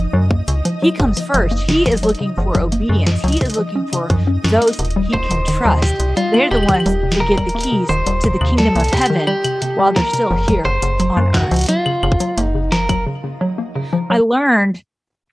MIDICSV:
0, 0, Header, 1, 6, 480
1, 0, Start_track
1, 0, Tempo, 689655
1, 1414, Time_signature, 4, 2, 24, 8
1, 9888, End_track
2, 0, Start_track
2, 0, Title_t, "Synth texture"
2, 0, Program_c, 0, 99
2, 0, Note_on_c, 0, 63, 91
2, 0, Note_on_c, 0, 75, 91
2, 9093, Note_off_c, 0, 63, 0
2, 9093, Note_off_c, 0, 75, 0
2, 9888, End_track
3, 0, Start_track
3, 0, Title_t, "Clean electric guitar"
3, 0, Program_c, 1, 27
3, 3574, Note_on_c, 1, 72, 111
3, 4053, Note_on_c, 1, 67, 97
3, 4068, Note_off_c, 1, 72, 0
3, 4276, Note_off_c, 1, 67, 0
3, 4293, Note_on_c, 1, 65, 93
3, 4530, Note_off_c, 1, 65, 0
3, 4533, Note_on_c, 1, 67, 96
3, 5013, Note_on_c, 1, 70, 107
3, 5028, Note_off_c, 1, 67, 0
3, 5490, Note_off_c, 1, 70, 0
3, 5493, Note_on_c, 1, 72, 105
3, 5970, Note_off_c, 1, 72, 0
3, 5972, Note_on_c, 1, 69, 96
3, 6213, Note_on_c, 1, 67, 91
3, 6220, Note_off_c, 1, 69, 0
3, 6444, Note_off_c, 1, 67, 0
3, 6452, Note_on_c, 1, 67, 90
3, 6933, Note_on_c, 1, 70, 101
3, 6947, Note_off_c, 1, 67, 0
3, 7410, Note_off_c, 1, 70, 0
3, 7413, Note_on_c, 1, 72, 103
3, 7893, Note_on_c, 1, 66, 86
3, 7907, Note_off_c, 1, 72, 0
3, 8130, Note_off_c, 1, 66, 0
3, 8133, Note_on_c, 1, 65, 88
3, 8655, Note_off_c, 1, 65, 0
3, 8655, Note_on_c, 1, 63, 88
3, 8853, Note_on_c, 1, 70, 89
3, 8875, Note_off_c, 1, 63, 0
3, 9076, Note_off_c, 1, 70, 0
3, 9888, End_track
4, 0, Start_track
4, 0, Title_t, "Synth arpeggio sound"
4, 0, Program_c, 2, 84
4, 93, Note_on_c, 2, 54, 99
4, 175, Note_off_c, 2, 54, 0
4, 213, Note_on_c, 2, 58, 78
4, 262, Note_off_c, 2, 58, 0
4, 333, Note_on_c, 2, 49, 81
4, 447, Note_off_c, 2, 49, 0
4, 453, Note_on_c, 2, 53, 99
4, 535, Note_off_c, 2, 53, 0
4, 573, Note_on_c, 2, 54, 96
4, 623, Note_off_c, 2, 54, 0
4, 693, Note_on_c, 2, 49, 74
4, 807, Note_off_c, 2, 49, 0
4, 813, Note_on_c, 2, 53, 76
4, 895, Note_off_c, 2, 53, 0
4, 933, Note_on_c, 2, 54, 98
4, 1015, Note_off_c, 2, 54, 0
4, 1053, Note_on_c, 2, 58, 78
4, 1103, Note_off_c, 2, 58, 0
4, 1173, Note_on_c, 2, 49, 76
4, 1287, Note_off_c, 2, 49, 0
4, 1293, Note_on_c, 2, 53, 101
4, 1375, Note_off_c, 2, 53, 0
4, 1413, Note_on_c, 2, 54, 99
4, 1463, Note_off_c, 2, 54, 0
4, 1533, Note_on_c, 2, 49, 75
4, 1647, Note_off_c, 2, 49, 0
4, 1654, Note_on_c, 2, 53, 77
4, 1735, Note_off_c, 2, 53, 0
4, 1774, Note_on_c, 2, 54, 102
4, 1855, Note_off_c, 2, 54, 0
4, 1894, Note_on_c, 2, 58, 81
4, 1943, Note_off_c, 2, 58, 0
4, 2014, Note_on_c, 2, 49, 78
4, 2127, Note_off_c, 2, 49, 0
4, 2134, Note_on_c, 2, 53, 101
4, 2215, Note_off_c, 2, 53, 0
4, 2254, Note_on_c, 2, 54, 104
4, 2303, Note_off_c, 2, 54, 0
4, 2374, Note_on_c, 2, 49, 83
4, 2488, Note_off_c, 2, 49, 0
4, 2493, Note_on_c, 2, 53, 73
4, 2575, Note_off_c, 2, 53, 0
4, 2613, Note_on_c, 2, 61, 74
4, 2727, Note_off_c, 2, 61, 0
4, 2733, Note_on_c, 2, 49, 74
4, 2847, Note_off_c, 2, 49, 0
4, 2854, Note_on_c, 2, 53, 97
4, 2967, Note_off_c, 2, 53, 0
4, 2973, Note_on_c, 2, 61, 78
4, 3085, Note_off_c, 2, 61, 0
4, 3094, Note_on_c, 2, 61, 73
4, 3175, Note_off_c, 2, 61, 0
4, 3214, Note_on_c, 2, 58, 73
4, 3295, Note_off_c, 2, 58, 0
4, 3334, Note_on_c, 2, 48, 80
4, 3415, Note_off_c, 2, 48, 0
4, 3454, Note_on_c, 2, 55, 100
4, 3535, Note_off_c, 2, 55, 0
4, 3574, Note_on_c, 2, 58, 78
4, 3623, Note_off_c, 2, 58, 0
4, 3694, Note_on_c, 2, 48, 77
4, 3807, Note_off_c, 2, 48, 0
4, 3814, Note_on_c, 2, 51, 101
4, 3895, Note_off_c, 2, 51, 0
4, 3934, Note_on_c, 2, 55, 101
4, 3983, Note_off_c, 2, 55, 0
4, 4053, Note_on_c, 2, 48, 76
4, 4165, Note_off_c, 2, 48, 0
4, 4173, Note_on_c, 2, 48, 79
4, 4255, Note_off_c, 2, 48, 0
4, 4293, Note_on_c, 2, 55, 101
4, 4375, Note_off_c, 2, 55, 0
4, 4414, Note_on_c, 2, 58, 76
4, 4463, Note_off_c, 2, 58, 0
4, 4533, Note_on_c, 2, 48, 73
4, 4647, Note_off_c, 2, 48, 0
4, 4653, Note_on_c, 2, 51, 101
4, 4735, Note_off_c, 2, 51, 0
4, 4773, Note_on_c, 2, 55, 99
4, 4822, Note_off_c, 2, 55, 0
4, 4893, Note_on_c, 2, 48, 76
4, 5005, Note_off_c, 2, 48, 0
4, 5013, Note_on_c, 2, 48, 77
4, 5095, Note_off_c, 2, 48, 0
4, 5133, Note_on_c, 2, 55, 102
4, 5215, Note_off_c, 2, 55, 0
4, 5253, Note_on_c, 2, 58, 83
4, 5303, Note_off_c, 2, 58, 0
4, 5373, Note_on_c, 2, 48, 74
4, 5487, Note_off_c, 2, 48, 0
4, 5493, Note_on_c, 2, 51, 100
4, 5575, Note_off_c, 2, 51, 0
4, 5613, Note_on_c, 2, 55, 99
4, 5663, Note_off_c, 2, 55, 0
4, 5733, Note_on_c, 2, 48, 82
4, 5845, Note_off_c, 2, 48, 0
4, 5853, Note_on_c, 2, 48, 77
4, 5935, Note_off_c, 2, 48, 0
4, 5973, Note_on_c, 2, 55, 104
4, 6055, Note_off_c, 2, 55, 0
4, 6093, Note_on_c, 2, 58, 77
4, 6142, Note_off_c, 2, 58, 0
4, 6213, Note_on_c, 2, 48, 80
4, 6327, Note_off_c, 2, 48, 0
4, 6333, Note_on_c, 2, 51, 102
4, 6415, Note_off_c, 2, 51, 0
4, 6453, Note_on_c, 2, 55, 100
4, 6503, Note_off_c, 2, 55, 0
4, 6573, Note_on_c, 2, 48, 77
4, 6685, Note_off_c, 2, 48, 0
4, 6693, Note_on_c, 2, 48, 79
4, 6775, Note_off_c, 2, 48, 0
4, 6813, Note_on_c, 2, 55, 101
4, 6895, Note_off_c, 2, 55, 0
4, 6933, Note_on_c, 2, 58, 78
4, 6982, Note_off_c, 2, 58, 0
4, 7053, Note_on_c, 2, 48, 76
4, 7167, Note_off_c, 2, 48, 0
4, 7173, Note_on_c, 2, 53, 95
4, 7255, Note_off_c, 2, 53, 0
4, 7293, Note_on_c, 2, 54, 97
4, 7343, Note_off_c, 2, 54, 0
4, 7413, Note_on_c, 2, 49, 78
4, 7525, Note_off_c, 2, 49, 0
4, 7534, Note_on_c, 2, 49, 76
4, 7615, Note_off_c, 2, 49, 0
4, 7653, Note_on_c, 2, 54, 100
4, 7735, Note_off_c, 2, 54, 0
4, 7773, Note_on_c, 2, 58, 76
4, 7822, Note_off_c, 2, 58, 0
4, 7893, Note_on_c, 2, 49, 76
4, 8007, Note_off_c, 2, 49, 0
4, 8014, Note_on_c, 2, 53, 106
4, 8095, Note_off_c, 2, 53, 0
4, 8133, Note_on_c, 2, 54, 98
4, 8183, Note_off_c, 2, 54, 0
4, 8253, Note_on_c, 2, 49, 76
4, 8365, Note_off_c, 2, 49, 0
4, 8374, Note_on_c, 2, 49, 77
4, 8455, Note_off_c, 2, 49, 0
4, 8493, Note_on_c, 2, 54, 96
4, 8575, Note_off_c, 2, 54, 0
4, 8613, Note_on_c, 2, 58, 83
4, 8663, Note_off_c, 2, 58, 0
4, 8733, Note_on_c, 2, 49, 80
4, 8847, Note_off_c, 2, 49, 0
4, 8853, Note_on_c, 2, 53, 99
4, 8935, Note_off_c, 2, 53, 0
4, 8974, Note_on_c, 2, 54, 101
4, 9023, Note_off_c, 2, 54, 0
4, 9093, Note_on_c, 2, 49, 82
4, 9205, Note_off_c, 2, 49, 0
4, 9213, Note_on_c, 2, 49, 74
4, 9295, Note_off_c, 2, 49, 0
4, 9334, Note_on_c, 2, 54, 100
4, 9415, Note_off_c, 2, 54, 0
4, 9453, Note_on_c, 2, 58, 77
4, 9503, Note_off_c, 2, 58, 0
4, 9574, Note_on_c, 2, 49, 82
4, 9688, Note_off_c, 2, 49, 0
4, 9694, Note_on_c, 2, 53, 99
4, 9775, Note_off_c, 2, 53, 0
4, 9814, Note_on_c, 2, 54, 104
4, 9863, Note_off_c, 2, 54, 0
4, 9888, End_track
5, 0, Start_track
5, 0, Title_t, "FM bass"
5, 0, Program_c, 3, 39
5, 93, Note_on_c, 3, 42, 93
5, 291, Note_off_c, 3, 42, 0
5, 333, Note_on_c, 3, 37, 82
5, 432, Note_off_c, 3, 37, 0
5, 693, Note_on_c, 3, 30, 101
5, 792, Note_off_c, 3, 30, 0
5, 934, Note_on_c, 3, 30, 89
5, 1500, Note_off_c, 3, 30, 0
5, 1654, Note_on_c, 3, 30, 93
5, 1752, Note_off_c, 3, 30, 0
5, 1773, Note_on_c, 3, 30, 92
5, 1971, Note_off_c, 3, 30, 0
5, 2013, Note_on_c, 3, 42, 93
5, 2211, Note_off_c, 3, 42, 0
5, 2254, Note_on_c, 3, 37, 79
5, 2352, Note_off_c, 3, 37, 0
5, 2853, Note_on_c, 3, 42, 79
5, 3051, Note_off_c, 3, 42, 0
5, 3093, Note_on_c, 3, 42, 102
5, 3192, Note_off_c, 3, 42, 0
5, 3333, Note_on_c, 3, 27, 96
5, 3531, Note_off_c, 3, 27, 0
5, 3574, Note_on_c, 3, 27, 94
5, 3672, Note_off_c, 3, 27, 0
5, 3694, Note_on_c, 3, 27, 95
5, 3891, Note_off_c, 3, 27, 0
5, 3933, Note_on_c, 3, 39, 89
5, 4131, Note_off_c, 3, 39, 0
5, 4174, Note_on_c, 3, 36, 80
5, 4272, Note_off_c, 3, 36, 0
5, 4534, Note_on_c, 3, 27, 100
5, 4632, Note_off_c, 3, 27, 0
5, 4773, Note_on_c, 3, 27, 93
5, 5340, Note_off_c, 3, 27, 0
5, 5494, Note_on_c, 3, 27, 93
5, 5592, Note_off_c, 3, 27, 0
5, 5614, Note_on_c, 3, 27, 96
5, 5811, Note_off_c, 3, 27, 0
5, 5854, Note_on_c, 3, 39, 92
5, 6051, Note_off_c, 3, 39, 0
5, 6094, Note_on_c, 3, 36, 86
5, 6192, Note_off_c, 3, 36, 0
5, 7174, Note_on_c, 3, 30, 96
5, 7371, Note_off_c, 3, 30, 0
5, 7413, Note_on_c, 3, 30, 92
5, 7512, Note_off_c, 3, 30, 0
5, 7533, Note_on_c, 3, 30, 93
5, 7731, Note_off_c, 3, 30, 0
5, 7773, Note_on_c, 3, 42, 93
5, 7971, Note_off_c, 3, 42, 0
5, 8014, Note_on_c, 3, 37, 84
5, 8112, Note_off_c, 3, 37, 0
5, 8374, Note_on_c, 3, 30, 99
5, 8472, Note_off_c, 3, 30, 0
5, 8613, Note_on_c, 3, 30, 89
5, 9093, Note_off_c, 3, 30, 0
5, 9888, End_track
6, 0, Start_track
6, 0, Title_t, "Drums"
6, 213, Note_on_c, 9, 36, 116
6, 283, Note_off_c, 9, 36, 0
6, 334, Note_on_c, 9, 42, 66
6, 403, Note_off_c, 9, 42, 0
6, 454, Note_on_c, 9, 42, 50
6, 523, Note_off_c, 9, 42, 0
6, 693, Note_on_c, 9, 36, 116
6, 763, Note_off_c, 9, 36, 0
6, 814, Note_on_c, 9, 42, 69
6, 883, Note_off_c, 9, 42, 0
6, 934, Note_on_c, 9, 42, 52
6, 1003, Note_off_c, 9, 42, 0
6, 1174, Note_on_c, 9, 38, 123
6, 1243, Note_off_c, 9, 38, 0
6, 1293, Note_on_c, 9, 36, 112
6, 1294, Note_on_c, 9, 42, 64
6, 1334, Note_off_c, 9, 42, 0
6, 1334, Note_on_c, 9, 42, 52
6, 1363, Note_off_c, 9, 36, 0
6, 1374, Note_off_c, 9, 42, 0
6, 1374, Note_on_c, 9, 42, 42
6, 1414, Note_off_c, 9, 42, 0
6, 1414, Note_on_c, 9, 42, 49
6, 1454, Note_off_c, 9, 42, 0
6, 1454, Note_on_c, 9, 42, 28
6, 1494, Note_off_c, 9, 42, 0
6, 1494, Note_on_c, 9, 42, 23
6, 1563, Note_off_c, 9, 42, 0
6, 1773, Note_on_c, 9, 36, 120
6, 1774, Note_on_c, 9, 42, 66
6, 1843, Note_off_c, 9, 36, 0
6, 1843, Note_off_c, 9, 42, 0
6, 1894, Note_on_c, 9, 42, 51
6, 1963, Note_off_c, 9, 42, 0
6, 2133, Note_on_c, 9, 38, 116
6, 2203, Note_off_c, 9, 38, 0
6, 2253, Note_on_c, 9, 42, 28
6, 2283, Note_off_c, 9, 42, 0
6, 2283, Note_on_c, 9, 42, 33
6, 2313, Note_off_c, 9, 42, 0
6, 2313, Note_on_c, 9, 42, 36
6, 2343, Note_off_c, 9, 42, 0
6, 2343, Note_on_c, 9, 42, 40
6, 2373, Note_off_c, 9, 42, 0
6, 2373, Note_on_c, 9, 36, 109
6, 2373, Note_on_c, 9, 42, 51
6, 2403, Note_off_c, 9, 42, 0
6, 2403, Note_on_c, 9, 42, 46
6, 2433, Note_off_c, 9, 42, 0
6, 2433, Note_on_c, 9, 42, 52
6, 2443, Note_off_c, 9, 36, 0
6, 2463, Note_off_c, 9, 42, 0
6, 2463, Note_on_c, 9, 42, 54
6, 2533, Note_off_c, 9, 42, 0
6, 2734, Note_on_c, 9, 42, 64
6, 2803, Note_off_c, 9, 42, 0
6, 2853, Note_on_c, 9, 36, 118
6, 2854, Note_on_c, 9, 42, 51
6, 2923, Note_off_c, 9, 36, 0
6, 2923, Note_off_c, 9, 42, 0
6, 3094, Note_on_c, 9, 38, 121
6, 3163, Note_off_c, 9, 38, 0
6, 3214, Note_on_c, 9, 42, 59
6, 3254, Note_off_c, 9, 42, 0
6, 3254, Note_on_c, 9, 42, 49
6, 3294, Note_off_c, 9, 42, 0
6, 3294, Note_on_c, 9, 42, 40
6, 3333, Note_off_c, 9, 42, 0
6, 3333, Note_on_c, 9, 42, 47
6, 3374, Note_off_c, 9, 42, 0
6, 3374, Note_on_c, 9, 42, 26
6, 3414, Note_off_c, 9, 42, 0
6, 3414, Note_on_c, 9, 42, 22
6, 3483, Note_off_c, 9, 42, 0
6, 3573, Note_on_c, 9, 36, 100
6, 3643, Note_off_c, 9, 36, 0
6, 3694, Note_on_c, 9, 42, 62
6, 3763, Note_off_c, 9, 42, 0
6, 3814, Note_on_c, 9, 42, 50
6, 3883, Note_off_c, 9, 42, 0
6, 4054, Note_on_c, 9, 36, 122
6, 4054, Note_on_c, 9, 38, 116
6, 4123, Note_off_c, 9, 36, 0
6, 4123, Note_off_c, 9, 38, 0
6, 4174, Note_on_c, 9, 42, 64
6, 4243, Note_off_c, 9, 42, 0
6, 4294, Note_on_c, 9, 42, 47
6, 4363, Note_off_c, 9, 42, 0
6, 4414, Note_on_c, 9, 75, 49
6, 4483, Note_off_c, 9, 75, 0
6, 4533, Note_on_c, 9, 75, 23
6, 4573, Note_off_c, 9, 75, 0
6, 4573, Note_on_c, 9, 75, 27
6, 4614, Note_off_c, 9, 75, 0
6, 4614, Note_on_c, 9, 75, 31
6, 4653, Note_off_c, 9, 75, 0
6, 4653, Note_on_c, 9, 36, 102
6, 4653, Note_on_c, 9, 42, 65
6, 4653, Note_on_c, 9, 75, 36
6, 4694, Note_off_c, 9, 75, 0
6, 4694, Note_on_c, 9, 75, 41
6, 4723, Note_off_c, 9, 36, 0
6, 4723, Note_off_c, 9, 42, 0
6, 4734, Note_off_c, 9, 75, 0
6, 4734, Note_on_c, 9, 75, 45
6, 4774, Note_on_c, 9, 42, 47
6, 4803, Note_off_c, 9, 75, 0
6, 4843, Note_off_c, 9, 42, 0
6, 4953, Note_on_c, 9, 38, 118
6, 5023, Note_off_c, 9, 38, 0
6, 5133, Note_on_c, 9, 36, 120
6, 5134, Note_on_c, 9, 42, 28
6, 5134, Note_on_c, 9, 75, 57
6, 5203, Note_off_c, 9, 36, 0
6, 5203, Note_off_c, 9, 42, 0
6, 5203, Note_off_c, 9, 75, 0
6, 5213, Note_on_c, 9, 42, 39
6, 5283, Note_off_c, 9, 42, 0
6, 5293, Note_on_c, 9, 42, 46
6, 5313, Note_off_c, 9, 42, 0
6, 5313, Note_on_c, 9, 42, 49
6, 5383, Note_off_c, 9, 42, 0
6, 5613, Note_on_c, 9, 42, 62
6, 5683, Note_off_c, 9, 42, 0
6, 5733, Note_on_c, 9, 36, 98
6, 5733, Note_on_c, 9, 42, 49
6, 5803, Note_off_c, 9, 36, 0
6, 5803, Note_off_c, 9, 42, 0
6, 5853, Note_on_c, 9, 75, 37
6, 5923, Note_off_c, 9, 75, 0
6, 5973, Note_on_c, 9, 38, 113
6, 6043, Note_off_c, 9, 38, 0
6, 6093, Note_on_c, 9, 42, 27
6, 6123, Note_off_c, 9, 42, 0
6, 6123, Note_on_c, 9, 42, 32
6, 6153, Note_off_c, 9, 42, 0
6, 6153, Note_on_c, 9, 42, 35
6, 6183, Note_off_c, 9, 42, 0
6, 6183, Note_on_c, 9, 42, 39
6, 6213, Note_off_c, 9, 42, 0
6, 6213, Note_on_c, 9, 36, 113
6, 6213, Note_on_c, 9, 42, 49
6, 6243, Note_off_c, 9, 42, 0
6, 6243, Note_on_c, 9, 42, 47
6, 6274, Note_off_c, 9, 42, 0
6, 6274, Note_on_c, 9, 42, 50
6, 6283, Note_off_c, 9, 36, 0
6, 6304, Note_off_c, 9, 42, 0
6, 6304, Note_on_c, 9, 42, 54
6, 6373, Note_off_c, 9, 42, 0
6, 6453, Note_on_c, 9, 75, 51
6, 6523, Note_off_c, 9, 75, 0
6, 6574, Note_on_c, 9, 42, 65
6, 6574, Note_on_c, 9, 75, 53
6, 6643, Note_off_c, 9, 42, 0
6, 6643, Note_off_c, 9, 75, 0
6, 6694, Note_on_c, 9, 42, 50
6, 6763, Note_off_c, 9, 42, 0
6, 6933, Note_on_c, 9, 36, 100
6, 6933, Note_on_c, 9, 38, 111
6, 7003, Note_off_c, 9, 36, 0
6, 7003, Note_off_c, 9, 38, 0
6, 7054, Note_on_c, 9, 42, 61
6, 7123, Note_off_c, 9, 42, 0
6, 7294, Note_on_c, 9, 36, 111
6, 7294, Note_on_c, 9, 42, 50
6, 7363, Note_off_c, 9, 36, 0
6, 7363, Note_off_c, 9, 42, 0
6, 7533, Note_on_c, 9, 42, 66
6, 7603, Note_off_c, 9, 42, 0
6, 7653, Note_on_c, 9, 42, 53
6, 7723, Note_off_c, 9, 42, 0
6, 7893, Note_on_c, 9, 36, 102
6, 7893, Note_on_c, 9, 38, 110
6, 7963, Note_off_c, 9, 36, 0
6, 7963, Note_off_c, 9, 38, 0
6, 8014, Note_on_c, 9, 42, 29
6, 8031, Note_off_c, 9, 42, 0
6, 8031, Note_on_c, 9, 42, 33
6, 8048, Note_off_c, 9, 42, 0
6, 8048, Note_on_c, 9, 42, 37
6, 8065, Note_off_c, 9, 42, 0
6, 8065, Note_on_c, 9, 42, 43
6, 8082, Note_off_c, 9, 42, 0
6, 8082, Note_on_c, 9, 42, 47
6, 8099, Note_off_c, 9, 42, 0
6, 8099, Note_on_c, 9, 42, 51
6, 8116, Note_off_c, 9, 42, 0
6, 8116, Note_on_c, 9, 42, 55
6, 8133, Note_off_c, 9, 42, 0
6, 8133, Note_on_c, 9, 42, 52
6, 8203, Note_off_c, 9, 42, 0
6, 8253, Note_on_c, 9, 75, 56
6, 8323, Note_off_c, 9, 75, 0
6, 8373, Note_on_c, 9, 75, 56
6, 8433, Note_on_c, 9, 36, 112
6, 8443, Note_off_c, 9, 75, 0
6, 8493, Note_on_c, 9, 42, 66
6, 8503, Note_off_c, 9, 36, 0
6, 8563, Note_off_c, 9, 42, 0
6, 8613, Note_on_c, 9, 42, 52
6, 8683, Note_off_c, 9, 42, 0
6, 8854, Note_on_c, 9, 38, 113
6, 8923, Note_off_c, 9, 38, 0
6, 8973, Note_on_c, 9, 36, 100
6, 8974, Note_on_c, 9, 42, 61
6, 8974, Note_on_c, 9, 75, 62
6, 9043, Note_off_c, 9, 36, 0
6, 9043, Note_off_c, 9, 42, 0
6, 9043, Note_off_c, 9, 75, 0
6, 9888, End_track
0, 0, End_of_file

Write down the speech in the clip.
He comes first. He is looking for obedience. He is looking for those he can trust. They're the ones that get the keys to the kingdom of heaven while they're still here on earth. I learned